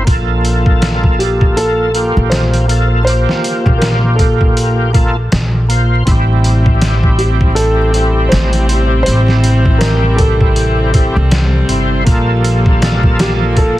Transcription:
0.05 A#1 A#3 F4, kick, closed hi-hat
0.10 A4
0.45 closed hi-hat
0.66 kick
0.82 snare, closed hi-hat
1.04 kick
1.19 G4, closed hi-hat
1.41 kick
1.57 A4, closed hi-hat
1.94 A#3 F4 G4, closed hi-hat
2.17 A#1
2.30 C5, snare, closed hi-hat
2.54 closed hi-hat
2.68 A#3 F4 A4, closed hi-hat
3.03 A#3 F4 C5
3.07 G4, closed hi-hat
3.29 snare
3.44 closed hi-hat
3.66 A#1, kick
3.78 A#4, snare, closed hi-hat
4.15 A4, kick, closed hi-hat
4.41 kick
4.57 closed hi-hat
4.93 A#3 F4 A4, kick, closed hi-hat
5.32 A#1, snare, closed hi-hat
5.69 A#3 F4 C5, closed hi-hat
6.05 A1 C3 G3 C4 E4, kick, closed hi-hat
6.11 G4
6.44 closed hi-hat
6.66 kick
6.81 snare, closed hi-hat
7.03 kick
7.18 G4, closed hi-hat
7.41 kick
7.55 A4, closed hi-hat
7.94 C4 E4 G4, closed hi-hat
8.29 C5, snare, closed hi-hat
8.33 A1
8.53 closed hi-hat
8.69 C4 E4 G4, closed hi-hat
9.03 C4 C5, closed hi-hat
9.07 A1 E4
9.12 G4
9.28 snare
9.44 closed hi-hat
9.66 kick
9.78 A#4, snare, closed hi-hat
10.16 A4, kick, closed hi-hat
10.41 kick
10.56 closed hi-hat
10.94 C4 E4 G4, kick, closed hi-hat
11.16 C2
11.31 snare, closed hi-hat
11.69 G1 C4 E4 C5, closed hi-hat
12.05 A#1 F3 A#3 F4, kick, closed hi-hat
12.11 A4
12.44 closed hi-hat
12.66 kick
12.82 snare, closed hi-hat
13.03 kick
13.19 G4, snare, closed hi-hat
13.57 A4, kick, closed hi-hat

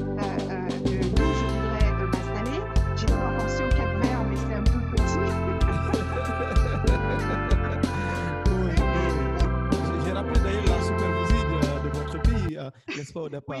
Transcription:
Already playing: G1 G2 D3 G3 B3 D4 G4 B4
0.21 snare
0.38 snare
0.69 snare
0.85 B1, snare
1.01 snare
1.13 C2 C3 A3 C4 E4 G4 C5 E5 A5, kick, crash
1.17 E4 G4 A4 C5, tambourine
1.49 A4, closed hi-hat, tambourine
1.80 A1 G4, kick, closed hi-hat
2.13 E4 G4, snare, closed hi-hat, tambourine
2.45 closed hi-hat
2.61 A4
2.75 F#1 A4, kick, closed hi-hat, tambourine
3.06 G1 G2 G3 C4 D4 F4 G4 C5 D5 F5 C6, kick, closed hi-hat, tambourine
3.39 closed hi-hat, tambourine
3.71 F1, kick, closed hi-hat
4.00 C2 C3 A#3 C4 D4 E5 A5 D6, snare, closed hi-hat, tambourine
4.05 A4
4.36 snare, closed hi-hat
4.66 E1, kick, closed hi-hat, tambourine
4.95 F1 A3 C4 E4 C5 G5, kick, closed hi-hat
4.99 F3 A4 E5 E6, tambourine
5.03 G4
5.29 A4, closed hi-hat, tambourine
5.60 E1 G4, kick, closed hi-hat
5.90 C4 E4 G4, snare, closed hi-hat, tambourine
6.25 closed hi-hat
6.56 F#1, kick, closed hi-hat, tambourine
6.84 G1 A3 B3 D4 B4 F5 B5, kick, closed hi-hat
6.88 G2 F4 G4, tambourine
7.19 A4, closed hi-hat, tambourine
7.50 F1 A4, kick, closed hi-hat
7.83 D4 F4 B4, snare, closed hi-hat, tambourine
8.15 snare, closed hi-hat
8.46 B1, kick, closed hi-hat, tambourine
8.76 C2 E3 G3 C4 E4 G4 C5 E5 C6, kick, closed hi-hat, tambourine
9.09 A4, closed hi-hat, tambourine
9.39 B1, kick, closed hi-hat
9.43 G4
9.70 E2 E3 G3 A#3 C4 D#4 G4 E5, snare, closed hi-hat, tambourine
9.74 A#3 C4 G4
9.79 E4
10.04 closed hi-hat
10.22 A4
10.35 E2 A4, kick, closed hi-hat, tambourine
10.63 F2 B2 G#3 E4 A4 B5, kick
10.67 F3 A3 G4 C5, closed hi-hat, tambourine
10.98 closed hi-hat, tambourine
11.29 D2, kick, closed hi-hat
11.62 snare, closed hi-hat, tambourine
11.94 snare, closed hi-hat
12.24 F#1, kick, closed hi-hat, tambourine

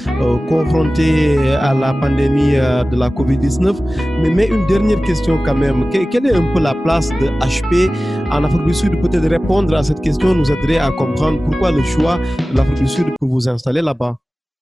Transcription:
0.04 C#2 C#3 G#3 B3 D#4 E4 G#4
0.08 G#4
0.43 G#3 B3 E4
0.66 C#2 F#4
0.82 C#3 G#3 B3 E4 B4
1.22 G#3 B3 E4
1.37 A4
1.60 C#3 G#3 B3 D#4 E4 G#4
1.64 G#4
1.99 C#2 G#3 B3 E4 G#4
2.39 D#2 C#3 G#3 B3 E4
2.78 C#2 G#3 B3 E4
3.17 C#2 C#3 G#3 B3 D#4 E4 F#4
3.56 G#3 B3 E4
3.79 B1
3.95 C#2 C#3 G#3 B3 E4
3.99 B4
4.25 B4
4.34 G#1 G#3 B3 E4
4.51 C#5
4.73 C#3 G#3 B3 D#4 E4 B4
5.03 B4
5.14 G#3 B3 E4
5.30 G#4
5.52 C#3 G#3 B3 E4
5.56 G#4
5.92 G#3 B3 E4
6.30 A1 A2 G#3 B3 C#4 E4 G#4
6.35 G#4
6.69 G#3 C#4 E4
6.91 A1
7.08 A2 G#3 C#4 E4 B4
7.48 G#3 C#4 E4
7.64 A4
7.86 A2 G#3 B3 C#4 E4 F#4 G#4
8.25 A1 G#3 C#4 E4 G#4
8.64 B1 A2 G#3 C#4 E4
9.03 G#1 B3 D#4 F#4 G#4
9.07 F#3
9.42 G#1 G#2 F#3 B3 D#4
9.81 F#3 B3 D#4
10.04 F#1
10.20 G#1 G#2 F#3 B3 D#4 B4
10.48 B4
10.60 E1 F#3 B3 D#4
10.74 C#5
10.98 G#2 F#3 B3 D#4 F#4 B4
11.21 F#1
11.27 B4
11.38 G#1 F#3 B3 D#4
11.53 C#5
11.60 A1
11.77 B1 G#2 F#3 B3 D#4 B4
12.00 snare
12.16 B1 F#3 B3 D#4
12.39 snare
12.54 C#2 C#3 G#3 B3 D#4 E4 G#4, kick, closed hi-hat, shaker
12.76 shaker
12.94 G#3 B3 E4, closed hi-hat, shaker

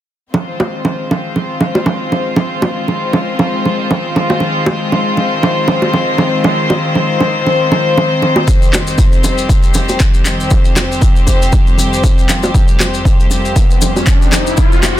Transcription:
0.34 D#3 G#3 C4 F4 C5, low bongo
0.60 high bongo, low bongo
0.85 low bongo
1.11 low bongo
1.36 low bongo
1.61 low bongo
1.75 high bongo
1.86 low bongo
2.12 low bongo
2.36 low bongo
2.62 high bongo, low bongo
2.88 low bongo
3.13 low bongo
3.39 low bongo
3.65 low bongo
3.91 low bongo
4.16 low bongo
4.30 high bongo
4.40 low bongo
4.66 high bongo, low bongo
4.92 low bongo
5.17 low bongo
5.43 low bongo
5.68 low bongo
5.82 high bongo
5.93 low bongo
6.18 low bongo
6.44 low bongo
6.70 high bongo, low bongo
6.95 low bongo
7.20 low bongo
7.47 low bongo
7.72 low bongo
7.98 low bongo
8.22 low bongo
8.36 high bongo
8.48 F2 G3 G4, kick, low bongo, maracas
8.62 maracas
8.73 clap, high bongo, low bongo, maracas
8.87 maracas
8.98 kick, low bongo, maracas
9.12 maracas
9.24 low bongo, maracas
9.38 maracas
9.49 kick, low bongo, maracas
9.63 maracas
9.74 low bongo, maracas
9.89 high bongo, maracas
10.00 kick, clap, low bongo, maracas
10.14 maracas
10.25 clap, low bongo, maracas
10.40 maracas
10.50 kick, low bongo, maracas
10.65 maracas
10.76 clap, high bongo, low bongo, maracas
10.92 maracas
11.01 kick, low bongo, maracas
11.16 maracas
11.27 kick, low bongo, maracas
11.42 maracas
11.52 kick, low bongo, maracas
11.67 maracas
11.78 low bongo, maracas
11.93 maracas
12.04 kick, low bongo, maracas
12.18 maracas
12.29 clap, low bongo, maracas
12.43 high bongo, maracas
12.54 kick, riser, low bongo, maracas
12.68 maracas
12.80 clap, high bongo, low bongo, maracas
12.94 maracas
13.05 kick, low bongo, maracas
13.20 maracas
13.31 low bongo, maracas
13.45 maracas
13.56 kick, low bongo, maracas
13.71 maracas
13.82 low bongo, maracas
13.96 high bongo, maracas
14.07 kick, clap, low bongo, maracas
14.22 maracas
14.32 clap, low bongo, maracas
14.47 maracas
14.57 kick, low bongo, maracas
14.72 maracas
14.83 clap, high bongo, low bongo, maracas

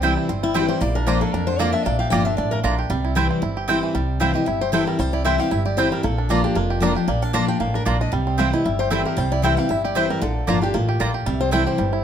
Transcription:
Already playing: C2 C3 G4
0.02 E3 G3 C4 E4 C5 G5
0.17 E4
0.29 G1 G2 C4
0.43 G3 E4
0.54 E3 G3 C4 E4 G4 C5 G5
0.69 G4 C5
0.80 A#1 A#2 A#3 D5
0.95 D4 A#4
1.06 F3 A#3 D4 F4 C5 D5 A#5
1.21 A#3 A4
1.33 F2 D4 A#4
1.47 D3 C5
1.59 F3 A#3 D4 F4 D5 A#5
1.72 D4 E5
1.85 A#1 A#2 A#3 D5
1.99 G4 F5
2.10 G1 F3 A#3 D4 F4 D5 G5 A#5
2.25 D4 F4 E5
2.37 A1 A2 D4 D5
2.51 A#3 A#4
2.63 A#1 A#2 A#3 D4 F4 D5 A#5
2.78 G4
2.90 C2 C3 G3
3.05 E4
3.15 E3 G3 C4 E4 C5 G5
3.31 C4
3.42 G1 G2 E4
3.57 G4
3.68 E3 G3 C4 E4 C5 G5
3.83 E3
3.95 C2 C3 G3
4.20 E3 G3 C4 E4 C5 F5 G5
4.34 C4 E4 G4 D#5
4.46 G1 G2 E4 E5
4.61 G4 C5
4.72 E3 G3 C4 E4 A4 C5 G5
4.87 G3 A#4
4.99 C2 C3 G3 C5
5.13 E4 D5
5.24 E3 G3 C4 E4 C5 E5 G5
5.38 C4 E4 G4 F5
5.51 G1 G2 E4 E5
5.65 G4 D5
5.77 E3 G3 C4 E4 C5 G5
5.92 G3 A#4
6.03 A#1 A#2 A#3 A4
6.18 D4
6.29 F3 A#3 D4 F4 D5 A#5
6.44 D4 G4
6.55 F1 F2 A#3 F4
6.70 G4
6.80 F3 A#3 D4 F4 D5 A#5
6.95 D4 F4 G4
7.08 A#1 A#2 A#3 D5
7.22 D4 F5
7.33 F3 A#3 D4 F4 D5 A5 A#5
7.48 G4 G5
7.60 A1 A2 A#3 F5
7.74 D4 A#4
7.85 A#1 A#2 A#3 F4 D5 A#5
8.01 D4 D#5
8.12 C2 C3 G3
8.27 C4
8.38 E3 G3 C4 E4 C5 F5 G5
8.53 C4 E4 D#5
8.65 G1 G2 G3 E5
8.79 G4 C5
8.90 E3 G3 C4 E4 A4 C5 G5
9.05 G4 A#4
9.17 C2 C3 G3 C5
9.32 E4 D5
9.42 E3 G3 C4 E4 C5 E5 G5
9.57 C4 E4 G4 F5
9.69 G1 G2 E4 E5
9.84 G4 D5
9.95 E3 G3 C4 E4 C5 G5
10.10 G3 A#4
10.21 A#1 A#2 D3 A4
10.47 G1 F3 A#3 D4 F4 D5 A#5
10.62 D4 F4 G4
10.74 A1 A2 A#3 F4
10.89 G4
11.00 A#1 A#2 A#3 F4 D5 A#5
11.14 G4
11.26 C2 C3 G3 E5
11.41 C4 C5
11.51 E3 G3 C4 E4 A4 C5 G5
11.66 G4 C5
11.78 G1 G2 G3
11.93 E4

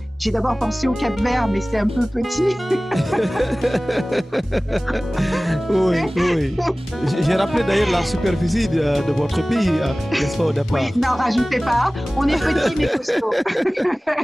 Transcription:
Already playing: C#2
0.25 G#1, open hi-hat
0.47 F3 C#4
0.59 F#3 D#4, closed hi-hat
0.81 F3 G#3 A#3 D#4 F4 G#4 C#5
0.94 C#4 G#4, closed hi-hat
1.16 C#4 A#4, kick, ride
1.31 G#1
1.65 open hi-hat
1.88 F3 A#3 D#4 G#4 C#5, snare
2.01 closed hi-hat
2.21 B3 G#4, muted upright bass stroke, open hi-hat
2.35 B1, open hi-hat
2.57 A3 F#4
2.70 closed hi-hat
2.92 F#3 G#3 B3 E4 A4 C#5, open hi-hat
3.05 F#3 D#4, closed hi-hat
3.27 F#3 B3 E4 A4 B4, open hi-hat
3.40 B1 E3 C#4, open hi-hat
3.61 E3 B3, snare, ride
3.96 F#3 B3 E4 A4 C#5, open hi-hat
4.09 open hi-hat
4.43 F#1, open hi-hat
4.65 C#3 A3
4.77 E3 B3, closed hi-hat
5.01 F#3 B3 E4 A4 C#5, open hi-hat
5.10 F#3 D#4, closed hi-hat
5.35 muted upright bass stroke, open hi-hat
5.45 B1 A3 E4, open hi-hat
5.49 G#4 C#5 D#5 E5
5.59 snare
5.71 snare
5.94 snare
6.06 snare
6.18 A1, snare
6.41 kick, crash
6.53 B1
6.76 snare
6.87 D#2 E3, hi-hat pedal, ride
6.92 B3
7.10 D#3 A3 G#4 C#5 E5, ride
7.22 C#2 A3 E4, hi-hat pedal, ride
7.34 snare
7.45 F#3 D#4, snare
7.57 B1 E3 C#4, ride
7.80 E3, kick, crash
7.84 B3
7.91 F#1, hi-hat pedal
8.14 G#3 C#4 F#4 B4 D#5, kick, ride
8.26 F#1, hi-hat pedal, ride
8.48 ride
8.60 B1 F#3 B3 E4 A4 C#5, ride
8.83 kick
8.95 A1 E3 A3 C#4 D#4 G#4 B4, hi-hat pedal, ride
9.17 ride
9.29 E2 A3 F#4, hi-hat pedal, ride
9.52 G#3 E4, ride
9.64 F#2 F#3 D#4, ride
9.85 E3 F#3 B3 E4 A4 C#5, muted upright bass stroke, kick, crash
9.91 C#4
9.98 G#2, hi-hat pedal
10.21 F#3 B3 E4 A4 C#5, muted upright bass stroke, kick, ride
10.33 A2, hi-hat pedal, ride
10.56 ride
10.68 F#2 E3 A3 D#4 G#4 B4, ride
10.98 D#3
11.02 D#2 E3 C4 C#4, hi-hat pedal, ride
11.36 C#2 A3 F#4, hi-hat pedal, ride
11.59 G#3 E4, snare, ride
11.72 B1, snare, ride
11.95 F#3 B3 E4 A4 C#5, kick
12.04 D#3 C4, hi-hat pedal, ride
12.08 A1 E3 C#4
12.29 snare
12.40 C#2 A3 F#4, ride
12.53 snare
12.62 G#3 E4, muted upright bass stroke, snare
12.76 B1 F#3 B3 E4 A4 C#5, ride

